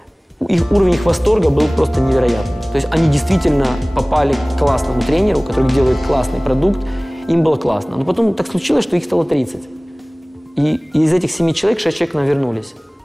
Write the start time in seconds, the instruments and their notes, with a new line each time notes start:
0.57 sub bass A#1, tine electric piano A#3 F4 A4 D5, kick, closed hi-hat
0.75 closed hi-hat
0.92 snare, closed hi-hat
1.09 kick, closed hi-hat
1.26 closed hi-hat
1.43 sub bass D2, kick, closed hi-hat
1.60 tine electric piano A#3 F4 A4 F5, snare, closed hi-hat
1.77 closed hi-hat
1.93 sub bass A#1, tine electric piano A#3 F4 A4 D5, kick, closed hi-hat
2.11 closed hi-hat
2.28 snare, closed hi-hat
2.37 snare
2.46 kick, closed hi-hat
2.63 sub bass A#1, closed hi-hat
2.80 closed hi-hat
2.96 tine electric piano A#3 F4 A4 F5, snare, closed hi-hat
3.06 kick
3.14 sub bass D2, closed hi-hat
3.29 sub bass F1, tine electric piano C4 F4 A4 E5, kick, closed hi-hat
3.48 closed hi-hat
3.65 snare, closed hi-hat
3.82 kick, closed hi-hat
3.99 closed hi-hat
4.16 sub bass C2, kick, closed hi-hat
4.32 sub bass C2, tine electric piano C4 F4 A4 F5, snare, closed hi-hat
4.50 closed hi-hat
4.66 sub bass F1, tine electric piano C4 F4 A4 E5, kick, closed hi-hat
4.84 closed hi-hat
5.01 snare, closed hi-hat
5.10 snare
5.18 kick, closed hi-hat
5.35 closed hi-hat
5.51 sub bass A1, tine electric piano C4 F4 A4 D5, closed hi-hat
5.69 snare, closed hi-hat
5.78 kick
5.84 sub bass F1, tine electric piano C4 F4 A4 E5, kick, crash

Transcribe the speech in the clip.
их уровень их восторга был просто невероятный. То есть они действительно попали к классному тренеру, который делает классный продукт, им было классно. Но потом так случилось, что их стало 30. И, из этих 7 человек 6 человек нам вернулись